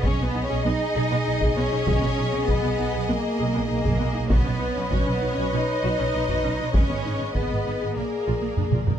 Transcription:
Already playing: G#4 D#5
0.03 B1 C#4 G#4 C#5, taiko
0.20 B1 B3 B4
0.25 B3
0.34 B1 D#4
0.45 C#4 G#4 C#5
0.51 B1
0.63 B1 B3 D#4 D#5
0.96 B1 G#4
1.11 B1 B3
1.25 B1 D#4
1.41 B1 G#4, taiko
1.55 B1 B3 C#4 C#5
1.70 B1 D#4
1.86 B1 G#4, taiko
2.02 B1 B3
2.18 B1 D#4
2.32 B1 B3
2.45 B1 B3 G#4 B4, taiko
2.63 B1 B3
2.78 B1 D#4
2.93 B1 G#4
3.07 B1 A#3 B3 A#4
3.38 B1 G#4
3.53 B1 B3
3.67 A#3 D#4 A#4
3.72 B1
3.83 G#4, taiko
3.88 B1
3.98 B3
4.03 B1
4.14 D#4
4.19 B1
4.28 B3 F#4 B4 C#5 D#5, taiko
4.33 B1
4.44 B1 C#4
4.58 D#4
4.63 B1
4.75 B1 C#4
4.91 B1 C#4 F#4 C#5, taiko
5.06 B1 C#4
5.10 B3 B4
5.21 B1 D#4
5.31 C#4 C#5
5.37 B1 F#4
5.52 B1 C#4 D#4 D#5
5.83 B1 F#4
5.99 B1 C#4
6.14 B1 D#4
6.28 B1 F#4, taiko
6.43 B1 C#4
6.58 B1 D#4
6.73 G#1 C#4 G#4 C#5 D#5, taiko
6.89 G#1 B3
7.05 G#1 D#4
7.20 G#1 B3
7.35 G#1 B3 G#4 B4, taiko
7.50 G#1 B3
7.65 G#1 D#4
7.81 G#1 G#4
7.95 A#1 A#3 G#4 A#4 D5
8.27 A#1 F4
8.41 A#1 A#3
8.57 A#1 D4, taiko low-mid
8.72 A#1 F4, taiko mid
8.87 A#1 A#3, taiko low-mid

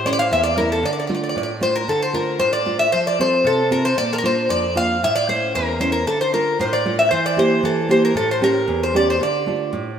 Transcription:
Already playing: A2
0.05 A3 C#4 E4 C5 D5
0.13 D5
0.19 F5
0.31 E2 E5
0.43 D5
0.57 A3 C#4 E4 A#4
0.72 A4
0.83 D3 D5
0.93 D5
1.00 D5
1.07 A3 D4 F4 D5
1.15 D5
1.24 D5
1.29 D5
1.36 A2 D5
1.43 D5
1.61 A3 D4 F4 C5
1.76 A#4
1.88 D3 A4
2.02 C5
2.13 A3 D4 F4 A#4
2.39 A2 C5
2.53 D5
2.66 A3 D4 F4
2.79 E5
2.92 F3 C5
3.07 D5
3.19 C4 F4 A4 C5
3.44 C3 A4
3.71 C4 F4 A4 A#4
3.85 C5
3.98 A#2 D5
4.13 A4 A#4
4.18 A#4
4.23 A#3 D4 F4 C5
4.49 F2 D5
4.75 A#3 D4 F4 F5
5.03 A2 E5
5.16 D5
5.28 A3 C#4 E4 C5
5.55 E2 A#4
5.80 A3 C#4 E4 C5
5.92 A#4
6.07 D3 A4
6.21 C5
6.33 A3 D4 F4 A#4
6.59 A2 C5
6.73 D5
6.85 A3 D4 F4
6.99 E5
7.11 E3 C5
7.26 D5
7.36 A#3 E4 G4 C5
7.63 E3 A4
7.88 A#3 E4 G4 C5
8.05 A#4
8.15 A2 A4
8.31 C5
8.40 A3 C#4 G4 A#4
8.68 E2
8.83 C5
8.94 A3 C#4 G4 D5
9.10 C5
9.21 D3 D5
9.46 A3 D4 F4
9.73 A2

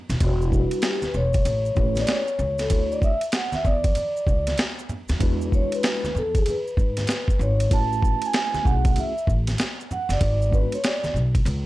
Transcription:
0.09 D#1, snare, ride, maracas
0.20 E1 F#4, kick, ride, maracas
0.42 E4, maracas
0.50 G3 D4 E4 F#4 A#4, kick, maracas
0.55 F#4
0.60 B4
0.71 ride, maracas
0.82 G4, snare, hi-hat pedal, ride, maracas
1.02 B4, muted upright bass stroke, snare, high conga, maracas
1.14 E1 C#5, low conga, maracas
1.33 kick, ride, maracas
1.45 A1, ride, high conga, low conga, maracas
1.65 maracas
1.75 A1 A3 C#4 E4 G4 B4, kick, maracas
1.95 snare, ride, high conga, maracas
1.99 D5
2.07 C#5, snare, hi-hat pedal, ride, maracas
2.28 maracas
2.39 C#2, low conga, maracas
2.58 A4, snare, ride, maracas
2.69 D2 A3 D4 E4 F#4 C#5, kick, ride, maracas
2.92 D5, maracas
3.02 E5, kick, maracas
3.21 ride, maracas
3.32 F#5, snare, hi-hat pedal, ride, maracas
3.52 E5, muted upright bass stroke, snare, high conga, maracas
3.65 E2 D5, kick, low conga, maracas
3.84 kick, ride, maracas
3.95 ride, high conga, low conga, maracas
4.16 maracas
4.27 C#2, kick, maracas
4.47 snare, ride, high conga, maracas
4.58 snare, hi-hat pedal, ride, maracas
4.79 maracas
4.89 low conga, maracas
5.08 D#2, snare, ride, maracas
5.19 E2 G#3 D4 E4 F#4 B4, kick, ride, maracas
5.41 maracas
5.52 C#5, kick, maracas
5.72 B4, ride, maracas
5.83 snare, hi-hat pedal, ride, maracas
6.03 muted upright bass stroke, snare, high conga, maracas
6.15 E2 A4, low conga, maracas
6.35 G#4, kick, ride, maracas
6.46 B4, ride, high conga, low conga, maracas
6.68 maracas
6.77 G#2, kick, maracas
6.97 snare, ride, high conga, maracas
7.07 snare, hi-hat pedal, ride, maracas
7.28 kick, maracas
7.39 G#1 C#5, low conga, maracas
7.60 ride, maracas
7.70 A1 A3 C#4 E4 F#4 B4 A5, kick, ride, maracas
7.93 maracas
8.03 kick, maracas
8.22 G#5, ride, maracas
8.33 snare, hi-hat pedal, ride, maracas
8.54 muted upright bass stroke, snare, high conga, maracas
8.63 B1 A3 C#4 E4 F#4 G#4 F#5, kick, low conga, maracas
8.85 kick, ride, maracas
8.96 E5, ride, high conga, low conga, maracas
9.18 maracas
9.27 A1, kick, maracas
9.47 snare, ride, high conga, maracas
9.58 snare, hi-hat pedal, ride, maracas
9.80 maracas
9.91 F#5, low conga, maracas
10.09 F#1 D5, snare, ride, maracas
10.21 G#1, kick, ride, maracas
10.42 maracas
10.50 G#3 B3 D4 F#4 B4, kick, maracas
10.72 C#5, ride, maracas
10.84 D5, snare, hi-hat pedal, ride, maracas
11.03 muted upright bass stroke, snare, high conga, maracas
11.14 B1, low conga, maracas
11.35 kick, ride, maracas
11.45 C#2, ride, high conga, low conga, maracas

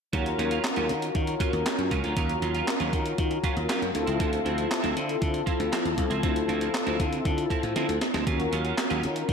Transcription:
0.12 D#2 F#3 C#4 F4 F#4 A#4, kick, closed hi-hat
0.26 closed hi-hat
0.38 D#2 F#3 C#4 F4, closed hi-hat
0.51 F#3 C#4 F4, closed hi-hat
0.64 snare, clap, closed hi-hat
0.76 D#2 F#3 C#4 F4, closed hi-hat
0.89 D#3, muted clean electric guitar stroke, closed hi-hat
1.02 muted clean electric guitar stroke, closed hi-hat
1.15 D#3, muted clean electric guitar stroke, kick, closed hi-hat
1.27 muted clean electric guitar stroke, closed hi-hat
1.40 F#3 C#4 F4, kick, closed hi-hat
1.53 D#2, muted clean electric guitar stroke, closed hi-hat
1.66 muted clean electric guitar stroke, snare, clap, closed hi-hat
1.78 F#2, muted clean electric guitar stroke, closed hi-hat
1.91 C#2 F#3 C#4 F4, kick, closed hi-hat
2.04 D2 F#3 C#4 F4, closed hi-hat
2.17 D#2 F#3 C#4 F4, kick, closed hi-hat
2.29 closed hi-hat
2.42 D#2 F#3 C#4 F4, closed hi-hat
2.55 F#3 C#4 F4, closed hi-hat
2.68 snare, clap, closed hi-hat
2.80 D#2 F#3 C#4 F4, closed hi-hat
2.93 D#3, muted clean electric guitar stroke, kick, closed hi-hat
3.06 muted clean electric guitar stroke, closed hi-hat
3.18 D#3, kick, closed hi-hat
3.31 muted clean electric guitar stroke, closed hi-hat
3.44 F#3 C#4 F4, kick, closed hi-hat
3.56 D#2, muted clean electric guitar stroke, closed hi-hat
3.69 F#3 C#4 F4, snare, clap, closed hi-hat
3.81 F#2, muted clean electric guitar stroke, closed hi-hat
3.94 D2 C4 E4 F4 A4, muted clean electric guitar stroke, closed hi-hat
4.07 C#2 F3 C4 E4, closed hi-hat
4.19 D2 F3 C4 E4, kick, closed hi-hat
4.33 closed hi-hat
4.45 D2 F3 C4 E4, closed hi-hat
4.58 F3 C4 E4, closed hi-hat
4.71 snare, clap, closed hi-hat
4.83 D2 F3 C4 E4, closed hi-hat
4.95 D3, muted clean electric guitar stroke, closed hi-hat
5.08 muted clean electric guitar stroke, closed hi-hat
5.21 D3, muted clean electric guitar stroke, kick, closed hi-hat
5.34 muted clean electric guitar stroke, closed hi-hat
5.46 F3 C4 E4, kick, closed hi-hat
5.59 D2, muted clean electric guitar stroke, closed hi-hat
5.72 F3 C4 E4, snare, clap, closed hi-hat
5.85 D#2, muted clean electric guitar stroke, closed hi-hat
5.98 C2, muted clean electric guitar stroke, kick, closed hi-hat
6.10 C#2 F3 C4 E4, closed hi-hat
6.22 D2 F3 C4 E4, kick, closed hi-hat
6.36 closed hi-hat
6.48 D2 F3 C4 E4, closed hi-hat
6.61 F3 C4 E4, closed hi-hat
6.74 muted clean electric guitar stroke, snare, clap, closed hi-hat
6.86 D2 F3 C4 E4, closed hi-hat
6.99 D3, muted clean electric guitar stroke, kick, closed hi-hat
7.12 muted clean electric guitar stroke, closed hi-hat
7.25 D3, muted clean electric guitar stroke, kick, closed hi-hat
7.37 muted clean electric guitar stroke, closed hi-hat
7.50 F3 C4 E4, kick, closed hi-hat
7.63 A2, muted clean electric guitar stroke, closed hi-hat
7.76 D3 F3 C4 E4, snare, closed hi-hat
7.89 D2, muted clean electric guitar stroke, closed hi-hat
8.01 muted clean electric guitar stroke, snare, closed hi-hat
8.14 D2 F3 C4 E4, snare, closed hi-hat
8.26 D#2 F#3 C#4 F4 F#4 A#4, kick, closed hi-hat
8.40 closed hi-hat
8.52 D#2 F#3 C#4 F4, closed hi-hat
8.64 F#3 C#4 F4, closed hi-hat
8.78 snare, clap, closed hi-hat
8.90 D#2 F#3 C#4 F4, closed hi-hat
9.03 D#3, muted clean electric guitar stroke, closed hi-hat
9.16 muted clean electric guitar stroke, closed hi-hat
9.28 D#3, muted clean electric guitar stroke, kick, closed hi-hat

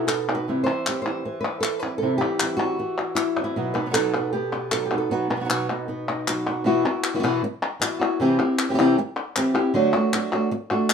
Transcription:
Already playing: B2 B3 D#4 F#4
0.07 A4, clap
0.28 B3 D#4 F#4
0.35 B4
0.48 C3 E3 G3 C4 E4
0.64 E4 C5
0.68 E3 G3 C4
0.86 E3 G3 C4 E4 G4, clap
1.02 C5
1.06 G3 C4 E4
1.25 E3, muted nylon-string guitar stroke
1.41 B4
1.60 A4, clap
1.79 C4 E4 B4
1.84 G3
1.98 C3 E3 A4
2.02 C3 G3 C4 E4
2.18 E3 E4 G4
2.22 G3 C4
2.40 E3 G3 C4 E4, clap
2.57 E4 F#4
2.61 G3 C4
2.79 E3, muted nylon-string guitar stroke
3.00 E4
3.15 E4, clap
3.37 E3 G3 C4 E4
3.44 E4
3.56 B2 F#3 B3 D#4 F#4
3.74 B3 D#4 F#4 B4
3.86 F#3 B3 D#4 F#4
3.90 F#3 B3 D#4 F#4 A4
3.94 B2 F#3 B3 D#4 F#4, clap
4.14 B3 D#4 F#4
4.33 B3 G4, muted nylon-string guitar stroke
4.54 B3
4.72 F#3 B3 D#4 F#4 A4, clap
4.86 G4
4.91 B3 D#4 F#4
4.98 A4
5.10 B2 F#3 B3 D#4 F#4 B4
5.30 B3 D#4 F#4
5.36 F#3 B3 D#4 F#4
5.40 F#3 B3 D#4 F#4
5.45 F#3 B3 D#4 F#4
5.49 B2 F#3 B3 D#4 F#4, clap
5.69 B3 D#4 F#4
5.88 B3, muted nylon-string guitar stroke
6.10 D#4
6.27 F#3 B3 D#4 F#4, clap
6.46 B3 D#4 F#4
6.64 B2 E3 B3 E4 F#4
6.85 B3 E4 F#4
7.04 clap
7.14 E3 B3 E4 F#4
7.19 E3 B3 E4 F#4
7.23 B2 E3 B3 E4 F#4
7.44 muted nylon-string guitar stroke
7.80 E3 B3 E4 F#4, clap
8.00 B3 E4 F#4
8.20 C3 E3 C4 E4 G4
8.39 C4 E4 G4
8.59 clap
8.69 E3 C4 E4 G4
8.74 E3 C4 E4 G4
8.78 C3 E3 C4 E4 G4
8.98 muted nylon-string guitar stroke
9.36 E3 C4 E4 G4, clap
9.54 C4 E4 G4
9.74 D3 F#3 A3 D4 F#4
9.94 A3 D4 F#4
10.13 F#3 A3 D4 F#4, clap
10.32 A3 D4 F#4
10.51 muted nylon-string guitar stroke
10.71 A3 D4 F#4
10.90 clap

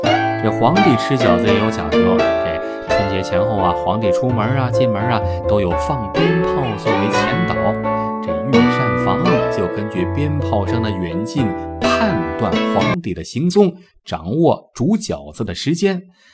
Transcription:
0.03 A1 C#4 E4 G4 A4 C#5 G5
0.47 C#4 E4 A4
0.74 C#4 E4 G4 A4 E5
1.18 A#3 F4 A4 D5
1.45 E2 A#3 C#4 E4 G4 A4 D5
1.57 A3 C#5
1.89 A#3 F4 A4 D5
2.17 C#4 E4 G4 A4 E5
2.61 C#4 E4 A4
2.87 D2 D4 F4 A4 C5 F5
3.31 D4 F4 C5
3.58 D4 F4 A4 C5
4.03 D4 F4 C5
4.29 A1 D4 F4 A4 C5
4.49 C#4 E5
4.73 D4 F4 C5
4.99 G2 D4 F4 A4 C5
5.22 F2
5.43 E2 D4 F4 C5
5.57 D2
5.70 D2 D4 F#4 A4 C#5
6.14 F#3 C#4 F#4 A4 C#5
6.41 F#4 A4 C#5
6.65 E3
6.70 G4
6.85 G3 D4 F#4 B4 C#5
7.12 A1 A3 D4 F#4 A4 C#5
7.56 D4 F#4 C#5
7.83 D4 F#4 A4 C#5
8.27 D4 F#4 C#5
8.53 B1 B3 D4 E4 F#4 A4 B4 D5
8.98 D4 E4 B4
9.24 C#4 E4 A4 B4 E5
9.68 E4 B4
9.95 F#2 E4 A4 B4
10.39 E4 B4
10.66 E4 A4 B4
11.10 D4 E4 B4
11.37 E2 D4 E4 G4 B4
11.81 B3 D4 E4 G4 B4 E5
12.08 D4 E4 G4 B4
12.52 A3 D4 E4 B4 C#5
12.79 B1 G3 D4 E4 G4 B4 C5

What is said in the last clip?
这皇帝吃饺子也有讲究，这春节前后啊，皇帝出门啊、进门啊，都有放鞭炮作为前导。这御膳房就根据鞭炮声的远近判断皇帝的行踪，掌握煮饺子的时间。